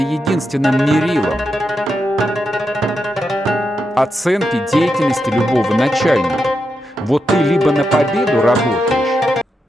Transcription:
Already playing: lute A#3
0.27 frame drum
0.64 lute G#3
0.72 lute G#3
0.79 lute G#3
0.87 lute G#3, frame drum
0.93 lute G#3
1.01 lute G#3
1.08 lute G#3
1.15 lute G#3
1.23 lute G#3, frame drum
1.31 lute G#3
1.39 lute G#3
1.46 lute G#3
1.53 lute G#3
1.60 lute G#3
1.69 lute G#3
1.77 lute G#3
1.86 lute G3, frame drum
2.18 lute G#3, frame drum
2.28 lute G#3
2.35 lute G#3
2.46 lute G#3
2.53 lute G#3
2.60 lute G#3
2.67 lute G#3
2.75 lute G#3
2.82 lute G#3, frame drum
2.88 lute G#3
2.96 lute G#3
3.04 lute G#3
3.16 lute G3
3.21 lute F3
3.30 lute G3
3.45 lute G#3, frame drum
3.78 frame drum
4.41 lute A#3, frame drum
4.73 lute C4, frame drum
4.81 lute C4
4.87 lute C4
4.94 lute C4
5.02 lute C4
5.10 lute C4
5.17 lute C4
5.24 lute C4
5.32 lute C4
5.38 lute C4, frame drum
5.48 lute C4
5.55 lute C4
5.64 lute C4
5.71 lute C4
5.78 lute C4
5.87 lute C4
5.92 lute C4
6.00 lute C4, frame drum
6.08 lute C4
6.16 lute C4
6.24 lute C4
6.30 lute C4, frame drum
6.38 lute C4
6.44 lute C4
6.97 frame drum
7.29 lute G3, violin section G4, kamancheh G4, riq, frame drum
7.60 lute G3, violin section G4, kamancheh G4
7.69 lute G3
7.76 lute G3
7.83 lute G3
7.91 lute G3, riq, frame drum
8.00 lute G3
8.08 lute G3
8.16 lute G3
8.24 lute G#3, kamancheh G#4
8.39 riq
8.55 lute A#3, kamancheh A#4, violin section A#4, riq, frame drum
8.72 riq
8.87 lute C4, violin section C5, riq, frame drum
9.19 lute A#3, violin section A#4, kamancheh A#4
9.28 lute C4
9.33 lute A#3, kamancheh A#4, violin section A#4

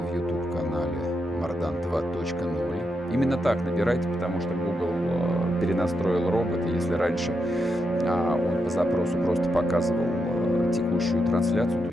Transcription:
Already playing: synth drone F2 F3, analog synth pad F4 C5 D#5 A#5
1.41 analog synth pad F3
1.94 analog synth pad A#3
2.18 analog synth pad C#5

